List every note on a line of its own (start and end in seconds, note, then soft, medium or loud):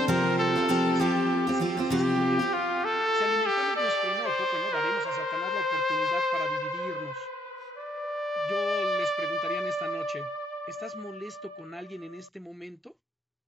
0.08 0.56 C3 medium
0.08 0.56 F3 medium
0.08 0.56 C4 medium
0.08 0.56 F4 medium
0.08 0.54 G4 medium
0.08 0.36 A#4 medium
0.39 1.02 A4 medium
0.56 0.68 C4 soft
0.56 0.69 F4 soft
0.56 0.69 G4 soft
0.69 1.00 C3 medium
0.69 0.98 F3 medium
0.69 0.99 C4 medium
0.69 1.00 F4 medium
0.69 1.00 G4 medium
1.00 1.47 F3 medium
1.00 1.48 C4 medium
1.00 1.47 F4 medium
1.00 1.62 G4 medium
1.00 1.46 G4 medium
1.47 1.60 C4 soft
1.47 1.60 F4 soft
1.47 1.61 G4 soft
1.60 1.77 F3 soft
1.60 1.78 C4 soft
1.60 1.77 F4 soft
1.60 1.76 G4 medium
1.77 1.90 C4 soft
1.77 1.90 F4 soft
1.77 1.91 G4 soft
1.90 2.39 C3 medium
1.90 2.39 F3 medium
1.90 2.40 C4 medium
1.90 2.40 F4 medium
1.90 2.38 G4 medium
1.90 2.55 G4 medium
2.39 2.55 C4 soft
2.39 2.54 F4 soft
2.39 2.53 G4 soft
2.53 2.86 F4 medium
2.84 3.48 A4 medium
3.46 3.76 G4 medium
3.77 4.27 D5 medium
4.26 4.74 C5 medium
4.73 5.05 A#4 medium
5.05 7.38 C5 medium
7.77 10.94 D5 medium